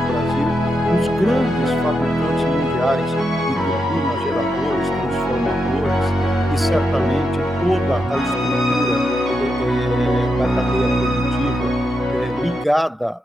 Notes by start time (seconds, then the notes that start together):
Already playing: E1 E2 G#3 B3 E4
0.08 G#3 E4 B4 E5 A5
0.28 B3 G#4 G#5
0.46 G#3 E4 B4 E5 G#5
0.66 B3 G#4 G#5
0.85 G#3 E4 G#4 B4 E5
1.05 B3 G#4 G#5
1.23 E2 G#3 E4 B4 E5 F#5
1.43 B3 G#4 G#5
1.61 G#3 B3 E4 B4 E5
1.82 B3 G#4 G#5
2.02 G#3 E4 B4 E5
2.20 B3 G#4 G#5
2.40 G#3 E4 G#4 B4 E5
2.60 B3 G#4 G#5
2.78 G#3 E4 B4 E5
2.97 B3 G#4 G#5
3.17 G#3 E4 G#4 B4 E5 C#6
3.36 B3 G#4 G#5
3.55 F#1 F#2 A#3 C#4 E4 A#4 C#5 B5
3.75 A#3 C#4 F#4 A#4
3.94 A#3 C#4 E4 A#4 C#5
4.13 A#3 C#4 F#4 A#4
4.32 C#4 E4 A#4 C#5
4.51 A#3 C#4 F#4 A#4
4.70 C#4 E4 F#4 A#4 C#5 A#5
4.89 A#3 C#4 F#4 A#4
5.08 C#4 E4 A#4 C#5 G#5
5.27 A#3 C#4 F#4 A#4
5.46 C#4 E4 F#4 A#4 C#5
5.65 A#3 C#4 F#4 A#4
5.84 F#2 C#4 E4 A#4 C#5 F#5
6.03 A#3 C#4 F#4 A#4
6.22 A#3 C#4 E4 A#4 C#5
6.40 A#3 C#4 F#4 A#4
6.59 C#4 E4 A#4 C#5 E5
6.78 A#3 C#4 F#4 A#4
6.98 C#4 E4 F#4 A#4 C#5
7.18 A#3 C#4 F#4 A#4
7.37 C#4 E4 A#4 C#5
7.57 A#3 C#4 F#4 A#4
7.74 C#4 E4 F#4 A#4 C#5
7.94 A#3 C#4 F#4 A#4
8.12 B1 B2 B3 C#4 D#4 F#4 C#5 D#6
8.32 B3 D#4 F#4 B4
8.51 B3 C#4 D#4 F#4 C#5
8.71 B3 D#4 F#4 B4
8.90 C#4 D#4 F#4 C#5
9.10 B3 D#4 F#4 B4
9.27 C#4 D#4 F#4 C#5 C#6
9.47 B3 D#4 F#4 B4
9.66 C#4 D#4 F#4 B4 C#5 B5
9.85 B3 D#4 F#4 B4
10.05 C#4 D#4 F#4 C#5
10.25 B3 D#4 F#4 B4
10.43 B1 C#4 D#4 F#4 C#5 D#6
10.64 B3 D#4 F#4 B4
10.84 B3 C#4 D#4 F#4 C#5
11.03 B3 D#4 F#4 B4
11.22 C#4 D#4 F#4 C#5
11.41 B3 D#4 F#4 B4
11.61 C#4 D#4 F#4 C#5 C#6
11.81 B3 D#4 F#4 B4
12.00 C#4 D#4 F#4 B4 C#5 B5
12.19 B3 D#4 F#4 B4
12.38 C#4 D#4 F#4 C#5 C#6
12.57 B3 D#4 F#4 B4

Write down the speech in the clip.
o Brasil os grandes fabricantes mundiais de turbinas, geradores, transformadores e certamente toda a estrutura é, é, da cadeia produtiva é, ligada